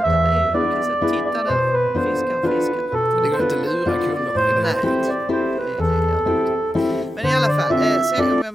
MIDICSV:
0, 0, Header, 1, 3, 480
1, 0, Start_track
1, 0, Key_signature, 0, "minor"
1, 0, Tempo, 478469
1, 37, Time_signature, 3, 2, 24, 8
1, 8447, End_track
2, 0, Start_track
2, 0, Title_t, "Accordion"
2, 0, Program_c, 0, 21
2, 27, Note_on_c, 0, 76, 122
2, 531, Note_off_c, 0, 76, 0
2, 542, Note_on_c, 0, 74, 87
2, 1241, Note_off_c, 0, 74, 0
2, 1263, Note_on_c, 0, 74, 73
2, 1480, Note_on_c, 0, 72, 92
2, 1495, Note_off_c, 0, 74, 0
2, 1743, Note_on_c, 0, 71, 89
2, 1759, Note_off_c, 0, 72, 0
2, 1960, Note_on_c, 0, 72, 80
2, 1976, Note_off_c, 0, 71, 0
2, 2461, Note_off_c, 0, 72, 0
2, 2468, Note_on_c, 0, 71, 81
2, 2942, Note_on_c, 0, 69, 99
2, 2955, Note_off_c, 0, 71, 0
2, 3336, Note_on_c, 0, 72, 66
2, 3374, Note_off_c, 0, 69, 0
2, 3397, Note_on_c, 0, 71, 80
2, 3401, Note_off_c, 0, 72, 0
2, 3645, Note_off_c, 0, 71, 0
2, 3667, Note_on_c, 0, 72, 76
2, 3882, Note_on_c, 0, 74, 88
2, 3892, Note_off_c, 0, 72, 0
2, 4143, Note_off_c, 0, 74, 0
2, 4158, Note_on_c, 0, 74, 88
2, 4375, Note_on_c, 0, 72, 112
2, 4376, Note_off_c, 0, 74, 0
2, 4638, Note_off_c, 0, 72, 0
2, 4643, Note_on_c, 0, 71, 86
2, 4736, Note_off_c, 0, 71, 0
2, 4763, Note_on_c, 0, 72, 84
2, 4845, Note_off_c, 0, 72, 0
2, 4860, Note_on_c, 0, 72, 81
2, 5100, Note_on_c, 0, 74, 84
2, 5120, Note_off_c, 0, 72, 0
2, 5304, Note_off_c, 0, 74, 0
2, 5337, Note_on_c, 0, 72, 75
2, 5598, Note_off_c, 0, 72, 0
2, 5599, Note_on_c, 0, 71, 67
2, 5814, Note_off_c, 0, 71, 0
2, 5820, Note_on_c, 0, 69, 85
2, 6730, Note_off_c, 0, 69, 0
2, 7262, Note_on_c, 0, 72, 93
2, 7503, Note_on_c, 0, 74, 86
2, 7521, Note_off_c, 0, 72, 0
2, 7728, Note_off_c, 0, 74, 0
2, 7728, Note_on_c, 0, 76, 106
2, 8212, Note_on_c, 0, 74, 91
2, 8218, Note_off_c, 0, 76, 0
2, 8447, Note_off_c, 0, 74, 0
2, 8447, End_track
3, 0, Start_track
3, 0, Title_t, "Steel-string acoustic guitar"
3, 0, Program_c, 1, 25
3, 50, Note_on_c, 1, 40, 67
3, 412, Note_off_c, 1, 40, 0
3, 537, Note_on_c, 1, 62, 52
3, 539, Note_on_c, 1, 64, 47
3, 542, Note_on_c, 1, 59, 56
3, 546, Note_on_c, 1, 68, 56
3, 794, Note_off_c, 1, 64, 0
3, 795, Note_off_c, 1, 62, 0
3, 797, Note_off_c, 1, 59, 0
3, 797, Note_off_c, 1, 68, 0
3, 1015, Note_on_c, 1, 62, 58
3, 1020, Note_on_c, 1, 59, 62
3, 1022, Note_on_c, 1, 64, 57
3, 1025, Note_on_c, 1, 68, 68
3, 1275, Note_off_c, 1, 62, 0
3, 1278, Note_off_c, 1, 59, 0
3, 1278, Note_off_c, 1, 64, 0
3, 1280, Note_off_c, 1, 68, 0
3, 1500, Note_on_c, 1, 47, 72
3, 1866, Note_off_c, 1, 47, 0
3, 1954, Note_on_c, 1, 59, 52
3, 1957, Note_on_c, 1, 65, 52
3, 1965, Note_on_c, 1, 62, 56
3, 1966, Note_on_c, 1, 69, 55
3, 2226, Note_off_c, 1, 59, 0
3, 2228, Note_off_c, 1, 65, 0
3, 2231, Note_off_c, 1, 69, 0
3, 2233, Note_off_c, 1, 62, 0
3, 2440, Note_on_c, 1, 65, 54
3, 2446, Note_on_c, 1, 59, 64
3, 2450, Note_on_c, 1, 69, 74
3, 2453, Note_on_c, 1, 62, 59
3, 2708, Note_off_c, 1, 65, 0
3, 2712, Note_off_c, 1, 59, 0
3, 2712, Note_off_c, 1, 69, 0
3, 2715, Note_off_c, 1, 62, 0
3, 2931, Note_on_c, 1, 47, 63
3, 3296, Note_off_c, 1, 47, 0
3, 3403, Note_on_c, 1, 59, 56
3, 3407, Note_on_c, 1, 62, 59
3, 3411, Note_on_c, 1, 69, 66
3, 3415, Note_on_c, 1, 65, 53
3, 3668, Note_off_c, 1, 62, 0
3, 3669, Note_off_c, 1, 59, 0
3, 3670, Note_off_c, 1, 65, 0
3, 3671, Note_off_c, 1, 69, 0
3, 3869, Note_on_c, 1, 59, 65
3, 3879, Note_on_c, 1, 65, 61
3, 3880, Note_on_c, 1, 62, 52
3, 3881, Note_on_c, 1, 69, 70
3, 4138, Note_off_c, 1, 59, 0
3, 4142, Note_off_c, 1, 65, 0
3, 4144, Note_off_c, 1, 62, 0
3, 4145, Note_off_c, 1, 69, 0
3, 4365, Note_on_c, 1, 45, 64
3, 4728, Note_off_c, 1, 45, 0
3, 4846, Note_on_c, 1, 67, 61
3, 4847, Note_on_c, 1, 60, 68
3, 4851, Note_on_c, 1, 64, 65
3, 4851, Note_on_c, 1, 69, 64
3, 5105, Note_off_c, 1, 67, 0
3, 5106, Note_off_c, 1, 60, 0
3, 5107, Note_off_c, 1, 69, 0
3, 5108, Note_off_c, 1, 64, 0
3, 5305, Note_on_c, 1, 60, 63
3, 5308, Note_on_c, 1, 69, 72
3, 5310, Note_on_c, 1, 67, 67
3, 5312, Note_on_c, 1, 64, 59
3, 5574, Note_off_c, 1, 60, 0
3, 5575, Note_off_c, 1, 69, 0
3, 5576, Note_off_c, 1, 67, 0
3, 5578, Note_off_c, 1, 64, 0
3, 5804, Note_on_c, 1, 40, 66
3, 6166, Note_off_c, 1, 40, 0
3, 6279, Note_on_c, 1, 60, 57
3, 6279, Note_on_c, 1, 64, 47
3, 6288, Note_on_c, 1, 67, 61
3, 6290, Note_on_c, 1, 69, 69
3, 6540, Note_off_c, 1, 64, 0
3, 6542, Note_off_c, 1, 60, 0
3, 6544, Note_off_c, 1, 69, 0
3, 6545, Note_off_c, 1, 67, 0
3, 6767, Note_on_c, 1, 64, 67
3, 6768, Note_on_c, 1, 60, 69
3, 6769, Note_on_c, 1, 67, 60
3, 6774, Note_on_c, 1, 69, 82
3, 7027, Note_off_c, 1, 64, 0
3, 7029, Note_off_c, 1, 60, 0
3, 7029, Note_off_c, 1, 67, 0
3, 7030, Note_off_c, 1, 69, 0
3, 7254, Note_on_c, 1, 50, 72
3, 7614, Note_off_c, 1, 50, 0
3, 7725, Note_on_c, 1, 65, 59
3, 7728, Note_on_c, 1, 69, 59
3, 7733, Note_on_c, 1, 60, 63
3, 7735, Note_on_c, 1, 62, 55
3, 7986, Note_off_c, 1, 65, 0
3, 7986, Note_off_c, 1, 69, 0
3, 7989, Note_off_c, 1, 60, 0
3, 7990, Note_off_c, 1, 62, 0
3, 8200, Note_on_c, 1, 60, 63
3, 8205, Note_on_c, 1, 62, 62
3, 8208, Note_on_c, 1, 69, 80
3, 8209, Note_on_c, 1, 65, 53
3, 8447, Note_off_c, 1, 60, 0
3, 8447, Note_off_c, 1, 62, 0
3, 8447, Note_off_c, 1, 65, 0
3, 8447, Note_off_c, 1, 69, 0
3, 8447, End_track
0, 0, End_of_file